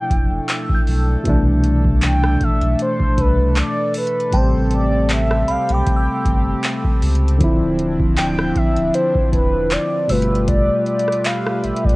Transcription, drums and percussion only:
0.10 kick medium
0.10 closed hi-hat medium
0.49 clap loud
0.49 closed hi-hat medium
0.69 kick loud
0.87 open hi-hat medium
1.25 kick loud
1.25 closed hi-hat medium
1.64 closed hi-hat medium
1.85 kick medium
2.02 clap loud
2.02 closed hi-hat medium
2.24 cross-stick loud
2.41 kick medium
2.41 closed hi-hat soft
2.61 closed hi-hat soft
2.79 closed hi-hat medium
3.00 kick loud
3.18 kick medium
3.18 closed hi-hat medium
3.56 clap loud
3.56 closed hi-hat medium
3.94 closed hi-hat medium
3.94 open hi-hat medium
4.07 closed hi-hat medium
4.20 closed hi-hat soft
4.32 kick loud
4.32 closed hi-hat medium
4.71 closed hi-hat medium
5.09 clap loud
5.09 closed hi-hat medium
5.31 cross-stick loud
5.48 closed hi-hat soft
5.69 closed hi-hat soft
5.87 kick loud
5.87 closed hi-hat medium
6.25 kick medium
6.25 closed hi-hat medium
6.64 clap loud
6.64 closed hi-hat medium
6.84 kick loud
7.02 closed hi-hat medium
7.02 open hi-hat medium
7.15 closed hi-hat medium
7.28 closed hi-hat soft
7.41 kick loud
7.41 closed hi-hat medium
7.79 closed hi-hat medium
8.00 kick medium
8.17 clap loud
8.17 closed hi-hat medium
8.39 cross-stick loud
8.56 kick medium
8.56 closed hi-hat soft
8.77 closed hi-hat soft
8.94 closed hi-hat medium
9.15 kick medium
9.33 kick medium
9.33 closed hi-hat medium
9.71 clap loud
9.71 closed hi-hat medium
10.09 closed hi-hat medium
10.09 open hi-hat medium
10.22 closed hi-hat medium
10.35 closed hi-hat soft
10.48 kick loud
10.48 closed hi-hat medium
10.86 closed hi-hat soft
10.99 closed hi-hat soft
11.08 cross-stick medium
11.12 closed hi-hat medium
11.25 clap loud
11.25 closed hi-hat medium
11.47 cross-stick loud
11.64 closed hi-hat soft
11.76 closed hi-hat soft
11.84 kick medium
11.89 closed hi-hat soft

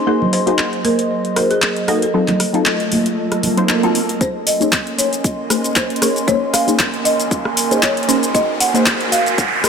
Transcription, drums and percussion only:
0.22 low conga medium
0.33 open hi-hat medium
0.47 closed hi-hat medium
0.58 clap loud
0.73 closed hi-hat soft
0.84 open hi-hat medium
0.84 high conga medium
0.99 closed hi-hat medium
1.25 closed hi-hat soft
1.36 cross-stick medium
1.36 open hi-hat medium
1.36 high conga medium
1.51 closed hi-hat medium
1.62 clap loud
1.76 closed hi-hat medium
1.88 cross-stick medium
1.88 open hi-hat medium
2.02 closed hi-hat medium
2.28 clap soft
2.28 closed hi-hat soft
2.28 high conga medium
2.28 low conga medium
2.40 cross-stick medium
2.40 open hi-hat medium
2.54 closed hi-hat medium
2.66 clap loud
2.80 closed hi-hat soft
2.92 open hi-hat medium
2.92 high conga medium
3.06 closed hi-hat medium
3.32 cross-stick medium
3.32 closed hi-hat soft
3.43 open hi-hat medium
3.43 high conga medium
3.43 low conga medium
3.57 closed hi-hat medium
3.69 clap loud
3.83 closed hi-hat soft
3.95 open hi-hat medium
4.09 closed hi-hat medium
4.21 kick loud
4.21 closed hi-hat medium
4.21 shaker soft
4.47 open hi-hat loud
4.47 shaker medium
4.61 closed hi-hat medium
4.61 shaker soft
4.72 kick loud
4.72 clap loud
4.72 closed hi-hat medium
4.72 shaker soft
4.87 closed hi-hat soft
4.99 open hi-hat medium
4.99 shaker medium
5.13 closed hi-hat medium
5.13 shaker soft
5.24 kick loud
5.24 closed hi-hat medium
5.24 shaker soft
5.50 cross-stick medium
5.50 open hi-hat loud
5.50 shaker medium
5.64 closed hi-hat medium
5.64 shaker soft
5.76 kick loud
5.76 clap loud
5.76 closed hi-hat medium
5.76 shaker soft
5.90 closed hi-hat soft
5.96 closed hi-hat medium
6.02 cross-stick medium
6.02 open hi-hat medium
6.02 shaker medium
6.16 closed hi-hat medium
6.16 shaker soft
6.28 kick loud
6.28 closed hi-hat medium
6.28 shaker soft
6.54 cross-stick medium
6.54 open hi-hat loud
6.54 shaker medium
6.68 closed hi-hat medium
6.68 shaker soft
6.79 kick loud
6.79 clap loud
6.79 closed hi-hat medium
6.79 shaker soft
6.94 closed hi-hat soft
7.05 open hi-hat medium
7.05 shaker medium
7.20 closed hi-hat medium
7.20 shaker soft
7.31 kick loud
7.31 closed hi-hat medium
7.31 shaker soft
7.45 cross-stick medium
7.57 open hi-hat loud
7.57 shaker medium
7.71 closed hi-hat medium
7.71 shaker soft
7.83 kick loud
7.83 clap loud
7.83 closed hi-hat medium
7.83 shaker soft
7.97 closed hi-hat soft
8.03 closed hi-hat medium
8.09 open hi-hat medium
8.09 shaker medium
8.23 closed hi-hat soft
8.23 shaker soft
8.35 kick loud
8.35 closed hi-hat medium
8.35 shaker soft
8.60 open hi-hat loud
8.60 shaker medium
8.75 closed hi-hat soft
8.75 shaker soft
8.86 kick loud
8.86 clap loud
8.86 closed hi-hat medium
8.86 shaker soft
9.01 closed hi-hat soft
9.12 open hi-hat medium
9.12 shaker medium
9.26 closed hi-hat medium
9.26 shaker soft
9.38 kick loud
9.38 closed hi-hat medium
9.38 shaker soft
9.64 cross-stick medium
9.64 open hi-hat loud
9.64 shaker medium

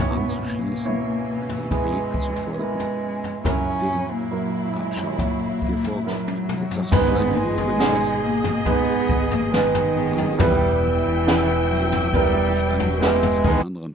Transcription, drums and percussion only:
1.49 floor tom soft
1.71 kick medium
1.71 floor tom medium
2.14 kick medium
2.36 floor tom soft
2.79 floor tom medium
3.24 floor tom soft
3.45 kick loud
3.45 floor tom medium
4.97 floor tom medium
5.19 kick medium
5.19 floor tom medium
5.62 kick medium
5.84 floor tom soft
6.07 snare soft
6.28 high tom soft
6.49 mid tom medium
6.71 floor tom medium
6.92 kick loud
6.92 floor tom loud
6.92 crash loud
7.57 floor tom medium
7.80 snare medium
8.44 floor tom medium
8.66 kick medium
8.66 floor tom medium
9.09 kick medium
9.31 floor tom medium
9.54 snare loud
9.75 floor tom medium
10.18 floor tom medium
10.40 kick loud
10.40 floor tom loud
11.28 snare loud
11.92 floor tom medium
12.14 kick medium
12.14 floor tom medium
12.79 floor tom medium
13.02 snare loud
13.23 floor tom medium
13.44 kick medium
13.44 crash medium

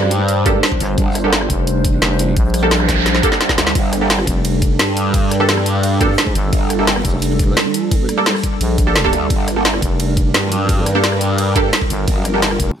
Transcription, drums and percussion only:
0.02 cross-stick soft
0.11 closed hi-hat loud
0.28 closed hi-hat medium
0.46 kick loud
0.46 closed hi-hat loud
0.63 snare loud
0.63 closed hi-hat medium
0.72 kick medium
0.80 closed hi-hat medium
0.98 kick loud
0.98 closed hi-hat medium
1.15 cross-stick soft
1.15 closed hi-hat medium
1.33 snare loud
1.33 closed hi-hat medium
1.41 cross-stick soft
1.50 kick medium
1.50 closed hi-hat loud
1.67 closed hi-hat medium
1.84 kick loud
1.84 closed hi-hat loud
2.02 snare loud
2.02 closed hi-hat medium
2.19 closed hi-hat medium
2.37 kick loud
2.37 closed hi-hat medium
2.54 cross-stick soft
2.54 closed hi-hat loud
2.71 snare loud
2.71 closed hi-hat medium
2.80 cross-stick soft
2.89 kick medium
2.89 snare soft
2.89 closed hi-hat loud
3.06 snare medium
3.06 closed hi-hat medium
3.15 snare medium
3.23 kick loud
3.23 closed hi-hat loud
3.32 snare medium
3.41 snare medium
3.41 closed hi-hat medium
3.49 kick medium
3.49 snare medium
3.58 snare loud
3.58 closed hi-hat medium
3.67 snare medium
3.75 kick loud
3.75 closed hi-hat medium
3.75 ride medium
3.93 cross-stick soft
3.93 closed hi-hat medium
4.10 snare loud
4.10 closed hi-hat medium
4.10 ride medium
4.19 cross-stick soft
4.27 kick medium
4.27 closed hi-hat loud
4.45 closed hi-hat medium
4.45 ride medium
4.62 kick loud
4.62 closed hi-hat loud
4.79 snare loud
4.79 closed hi-hat medium
4.79 ride medium
4.97 closed hi-hat medium
5.14 kick loud
5.14 closed hi-hat medium
5.14 ride medium
5.31 cross-stick soft
5.31 closed hi-hat medium
5.49 snare loud
5.49 closed hi-hat medium
5.49 ride medium
5.57 cross-stick soft
5.66 closed hi-hat loud
5.83 closed hi-hat medium
5.83 ride medium
6.01 kick loud
6.01 closed hi-hat loud
6.18 snare loud
6.18 closed hi-hat medium
6.18 ride medium
6.27 kick medium
6.35 closed hi-hat medium
6.53 kick loud
6.53 closed hi-hat medium
6.53 ride medium
6.70 cross-stick soft
6.70 closed hi-hat medium
6.87 snare loud
6.87 closed hi-hat medium
6.87 ride medium
6.96 cross-stick soft
7.05 kick medium
7.05 closed hi-hat loud
7.22 closed hi-hat medium
7.22 ride medium
7.39 kick loud
7.39 closed hi-hat medium
7.57 snare loud
7.57 closed hi-hat medium
7.57 ride medium
7.74 closed hi-hat medium
7.91 kick loud
7.91 closed hi-hat medium
7.91 ride medium
8.09 cross-stick soft
8.09 closed hi-hat medium
8.26 snare loud
8.26 closed hi-hat medium
8.26 ride medium
8.35 cross-stick soft
8.43 kick medium
8.43 closed hi-hat medium
8.61 closed hi-hat medium
8.61 ride medium
8.78 kick loud
8.78 closed hi-hat loud
8.96 snare loud
8.96 closed hi-hat medium
8.96 ride medium
9.04 kick medium
9.13 closed hi-hat medium
9.30 kick loud
9.30 closed hi-hat medium
9.30 ride medium
9.48 cross-stick soft
9.48 closed hi-hat medium
9.65 snare loud
9.65 closed hi-hat medium
9.65 ride medium
9.74 cross-stick soft
9.82 kick medium
9.82 closed hi-hat medium
10.00 closed hi-hat medium
10.00 ride medium
10.17 kick loud
10.17 closed hi-hat medium
10.34 snare loud
10.34 closed hi-hat medium
10.34 ride medium
10.52 closed hi-hat medium
10.69 kick loud
10.69 closed hi-hat medium
10.69 ride medium
10.86 cross-stick soft
10.86 closed hi-hat medium
11.04 snare loud
11.04 closed hi-hat medium
11.04 ride medium
11.12 cross-stick soft
11.21 closed hi-hat loud
11.38 closed hi-hat medium
11.38 ride medium
11.56 kick loud
11.56 closed hi-hat medium
11.73 snare loud
11.73 closed hi-hat medium
11.73 ride medium
11.82 kick medium
11.90 closed hi-hat medium
12.08 kick loud
12.08 closed hi-hat medium
12.08 ride medium
12.25 cross-stick soft
12.25 closed hi-hat medium
12.42 snare loud
12.42 closed hi-hat medium
12.42 ride medium
12.51 cross-stick soft
12.60 kick medium
12.60 closed hi-hat loud

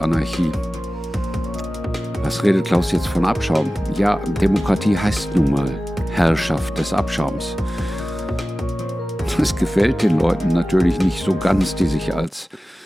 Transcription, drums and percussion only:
0.03 closed hi-hat medium
0.13 kick medium
0.13 closed hi-hat medium
0.33 snare loud
0.33 closed hi-hat medium
0.43 closed hi-hat medium
0.53 kick loud
0.53 closed hi-hat medium
0.63 closed hi-hat medium
0.74 closed hi-hat medium
0.84 closed hi-hat medium
1.04 closed hi-hat medium
1.14 kick loud
1.14 closed hi-hat medium
1.24 closed hi-hat medium
1.34 kick loud
1.34 closed hi-hat medium
1.44 closed hi-hat medium
1.54 closed hi-hat medium
1.64 closed hi-hat medium
1.74 closed hi-hat medium
1.84 kick medium
1.94 snare loud
1.94 closed hi-hat medium
2.04 closed hi-hat medium
2.14 kick loud
2.14 closed hi-hat medium
2.24 closed hi-hat medium
2.35 closed hi-hat medium
2.45 closed hi-hat medium
2.65 closed hi-hat medium
2.75 kick loud
2.75 closed hi-hat medium
2.85 closed hi-hat medium
2.95 kick medium
2.95 closed hi-hat medium
3.05 kick loud
3.05 closed hi-hat medium
3.15 closed hi-hat medium
3.25 closed hi-hat medium
3.35 kick medium
3.35 closed hi-hat medium
3.55 snare loud
3.55 closed hi-hat medium
3.65 closed hi-hat medium
3.76 kick loud
3.76 closed hi-hat medium
3.85 closed hi-hat medium
3.96 closed hi-hat medium
4.06 closed hi-hat medium
4.26 closed hi-hat medium
4.36 kick loud
4.36 closed hi-hat medium
4.46 closed hi-hat medium
4.56 kick loud
4.56 snare loud
4.56 closed hi-hat medium
4.66 closed hi-hat soft
4.76 closed hi-hat medium
4.86 closed hi-hat medium
4.97 open hi-hat medium
5.06 kick medium
5.17 snare loud
5.17 closed hi-hat medium
5.27 closed hi-hat medium
5.37 kick loud
5.37 closed hi-hat medium
5.47 closed hi-hat medium
5.57 closed hi-hat medium
5.67 closed hi-hat medium
5.87 closed hi-hat medium
5.97 kick loud
5.97 closed hi-hat medium
6.07 closed hi-hat medium
6.17 kick medium
6.17 closed hi-hat medium
6.27 kick loud
6.27 closed hi-hat soft
6.37 closed hi-hat medium
6.47 closed hi-hat medium
6.57 kick medium
6.57 closed hi-hat medium
6.78 snare loud
6.78 closed hi-hat medium
6.88 closed hi-hat medium
6.98 kick loud
6.98 closed hi-hat medium
7.08 closed hi-hat medium
7.18 closed hi-hat medium
7.28 closed hi-hat medium
7.48 closed hi-hat medium
7.58 kick loud
7.58 closed hi-hat medium
7.68 closed hi-hat medium
7.78 kick loud
7.78 closed hi-hat medium
7.88 closed hi-hat soft
7.98 closed hi-hat medium
8.08 closed hi-hat medium
8.19 closed hi-hat medium
8.29 kick medium
8.39 snare loud
8.39 closed hi-hat medium
8.49 closed hi-hat medium
8.59 kick loud
8.59 closed hi-hat medium
8.69 closed hi-hat medium
8.79 closed hi-hat medium
8.89 closed hi-hat medium
9.09 closed hi-hat medium
9.19 kick loud
9.19 closed hi-hat medium
9.29 closed hi-hat medium
9.39 kick loud
9.39 closed hi-hat medium
9.49 kick loud
9.49 closed hi-hat medium
9.59 closed hi-hat medium
9.69 closed hi-hat medium
9.80 kick medium
9.80 closed hi-hat medium
10.00 snare loud
10.00 closed hi-hat medium
10.10 closed hi-hat medium
10.20 kick loud
10.20 closed hi-hat medium
10.30 closed hi-hat medium
10.40 closed hi-hat medium
10.50 closed hi-hat medium
10.70 closed hi-hat medium
10.80 kick loud
10.80 closed hi-hat medium
10.90 closed hi-hat medium
11.00 kick loud
11.00 snare loud
11.00 closed hi-hat medium
11.11 closed hi-hat soft
11.21 closed hi-hat medium
11.31 closed hi-hat medium
11.41 open hi-hat medium
11.51 kick medium
11.61 snare loud
11.61 closed hi-hat medium
11.71 closed hi-hat medium
11.81 kick loud
11.81 closed hi-hat medium
11.91 closed hi-hat medium
12.01 closed hi-hat medium
12.11 closed hi-hat medium

